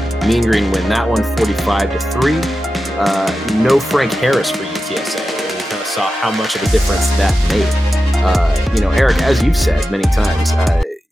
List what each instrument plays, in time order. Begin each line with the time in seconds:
Already playing: sub bass C#2, felt piano G#3 C#4 F4 C5, analog polysynth C#4 G#4 C5 D#5 F5, grand piano F4 F5, riser
0.11 closed hi-hat
0.21 sub bass C#2, analog polysynth C#4 G#4 C5 D#5 A#5, grand piano F4 F5, snare
0.32 closed hi-hat
0.43 closed hi-hat
0.53 grand piano F4 F5, snare, closed hi-hat
0.74 snare, closed hi-hat
0.84 grand piano D#4 D#5
0.95 closed hi-hat
1.15 felt piano G#3 C#4 F4 C5, grand piano D#4 D#5, closed hi-hat
1.37 grand piano F4 F5, snare, closed hi-hat
1.41 closed hi-hat
1.44 closed hi-hat
1.56 sub bass C#2, felt piano G#3 C#4 F4, analog polysynth C#4 G#4 C5 D#5 F5, grand piano F4 F5, snare, closed hi-hat
1.60 felt piano G#4
1.80 closed hi-hat
1.90 sub bass C#2, grand piano C#4 C#5, analog polysynth C#4 G#4 C5 D#5 F5
2.01 closed hi-hat
2.11 closed hi-hat
2.22 snare, closed hi-hat
2.32 grand piano C4 C5
2.43 snare, closed hi-hat
2.64 grand piano F4 F5, closed hi-hat
2.75 snare
2.84 felt piano G3 C#4 D#4 A#4, closed hi-hat
3.06 snare, closed hi-hat
3.10 closed hi-hat
3.13 closed hi-hat
3.25 sub bass D#2, analog polysynth D#3 D#4 C#5 F5 G5, felt piano G3 C#4 D#4, grand piano D#4 D#5, snare, closed hi-hat
3.30 felt piano A#4
3.48 snare, closed hi-hat
3.59 sub bass D#2, analog polysynth D#3 D#4 C#5 F5 C6, grand piano D#4 D#5
3.70 snare, closed hi-hat
3.80 closed hi-hat
3.91 grand piano D#4 D#5, snare, closed hi-hat
4.10 sub bass D#2, analog polysynth D#3 D#4 C#5 F5 G5, felt piano G3 C#4 D#4, grand piano D#4 D#5, snare, closed hi-hat
4.14 felt piano A#4
4.33 snare, closed hi-hat
4.44 sub bass D#2, analog polysynth D#3 D#4 C#5 F5 C6, grand piano D#4 D#5
4.54 snare, closed hi-hat
4.75 grand piano D#4 D#5, snare, closed hi-hat
4.79 closed hi-hat
4.82 closed hi-hat
4.95 sub bass D#2, analog polysynth D#3 D#4 C#5 F5 G5, felt piano G3 C#4 D#4, grand piano D#4 D#5, snare, closed hi-hat
4.99 felt piano A#4
5.07 snare
5.18 snare, closed hi-hat
5.28 sub bass D#2, analog polysynth D#3 D#4 C#5 F5 C6, grand piano D#4 D#5, snare
5.37 sub bass D#2, analog polysynth D#3 D#4 C#5 F5 G5, felt piano G3 C#4 D#4 A#4, grand piano D#4 D#5, snare, closed hi-hat
5.50 snare, closed hi-hat
5.60 snare, closed hi-hat
5.71 sub bass D#2, analog polysynth D#3 D#4 C#5 F5 C6, grand piano D#4 D#5, snare
5.81 analog polysynth D#3 D#4 C#5 F5 G5
6.02 analog polysynth D#3 D#4 C#5 F5 G5
6.23 analog polysynth D#3 D#4 C#5 F5 G5
6.34 snare
6.44 analog polysynth D#3 D#4 C#5 F5 G5, snare
6.55 snare
6.66 sub bass C#2, analog polysynth C#4 G#4 C5 D#5 F5, grand piano F4 F5, kick, closed hi-hat, crash, downlifter
6.87 closed hi-hat
6.97 sub bass C#2, analog polysynth C#4 G#4 C5 D#5 A#5, grand piano F4 F5
7.08 closed hi-hat
7.29 grand piano F4 F5, kick, closed hi-hat
7.50 snare, closed hi-hat
7.61 grand piano D#4 D#5
7.71 closed hi-hat
7.92 grand piano D#4 D#5, closed hi-hat
8.14 grand piano F4 F5, closed hi-hat
8.35 sub bass C#2, analog polysynth C#4 G#4 C5 D#5 F5, grand piano F4 F5, kick, closed hi-hat
8.56 closed hi-hat
8.66 sub bass C#2, analog polysynth C#4 G#4 C5 D#5 F5, grand piano C#4 C#5, kick
8.77 closed hi-hat
8.98 kick, closed hi-hat
9.09 grand piano C4 C5, snare
9.19 snare, closed hi-hat
9.40 grand piano F4 F5, kick, closed hi-hat
9.61 kick, closed hi-hat
9.82 closed hi-hat
10.03 sub bass D#2, analog polysynth D#3 D#4 C#5 F5 G5, grand piano G4 G5, kick, closed hi-hat
10.25 closed hi-hat
10.35 sub bass D#2, analog polysynth D#3 D#4 C#5 F5 C6, grand piano G4 G5
10.46 closed hi-hat
10.67 grand piano G4 G5, kick, closed hi-hat